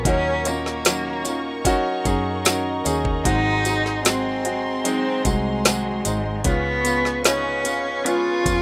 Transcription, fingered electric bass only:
0.05 D#2
2.06 F#2
2.86 D#2
3.26 G#1
5.26 C2
6.06 G#1
6.45 C#2
8.46 F2

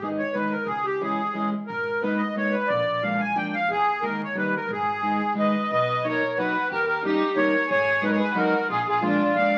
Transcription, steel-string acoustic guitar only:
0.02 D#3 G#3 B3 D#4
0.34 D#3 G#3 B3 D#4
1.00 E3 G#3 C#4 E4
1.34 E3 G#3 C#4 E4
2.03 G#3 A#3 B3 D#4
2.35 G#3 A#3 B3 D#4
3.03 F3 G#3 A#3 D4
3.35 F3 G#3 A#3 D4
4.02 D#3 G#3 A#3 D#4
4.36 D#3 G3 A#3 D#4
5.02 D#3 G#3 B3 D#4
5.34 D#3 G#3 B3 D#4
6.04 F#3 A#3 B3 D#4
6.38 F#3 A#3 B3 D#4
7.03 G3 A#3 C#4 D#4
7.36 G3 A#3 C#4 D#4
8.02 F#3 G#3 B3 D#4
8.34 F#3 G#3 B3 D#4
9.02 F3 G#3 A#3 D4
9.34 F3 G#3 A#3 D4

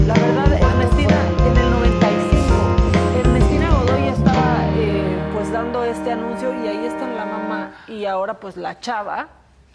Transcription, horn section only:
Already playing: G4 A#4 D5
0.62 F4 G#4 C5
4.35 G3 D#4 A#4

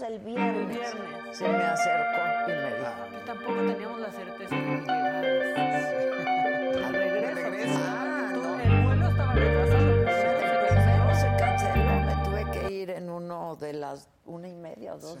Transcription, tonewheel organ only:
0.37 B3 G#4 D#5
0.71 A#3 G4 D5
4.49 C4 F#4 D5
8.64 B3 G#4 D#5
8.99 A#3 G4 D5

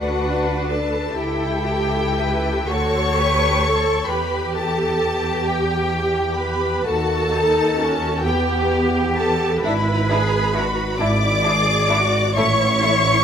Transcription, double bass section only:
Already playing: D2
1.17 C#2
2.69 D2
4.09 E2
6.86 D#2
8.24 E2
9.63 G#1
10.98 G#1
12.36 A1

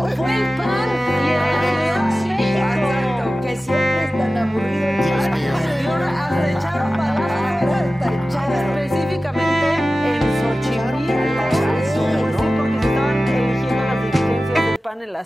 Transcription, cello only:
0.23 C4
0.68 B3
1.97 A3
2.40 G3
3.70 C4
4.14 A3
4.58 G3
5.43 E3
5.87 F3
6.32 F3
6.75 A3
7.18 G3
7.60 F3
8.49 G3
8.92 G3
9.36 E4
9.78 D4
11.09 C4
11.53 G3
11.95 A3
12.39 A3
12.82 G3
13.68 G3
14.12 G3
14.55 E4

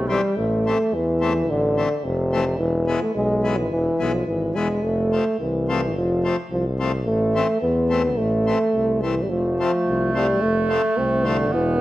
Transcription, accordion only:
0.09 E3 G3 C4
0.66 E3 A3 C4
1.21 E3 A3 C4
1.77 E3 A3 C4
2.32 E3 A3 C4
2.87 E3 G#3 B3
3.44 E3 G#3 B3
3.99 E3 G#3 B3
4.55 E3 G#3 B3
5.12 F3 A3 C4
5.69 F3 A3 C4
6.24 F3 A3 C4
6.79 F3 A3 C4
7.35 E3 A3 C4
7.90 E3 A3 C4
8.46 E3 A3 C4
9.03 E3 A3 C4
9.60 F3 A3 C4
10.15 F3 A3 C4
10.69 F3 A3 C4
11.24 F3 A3 C4

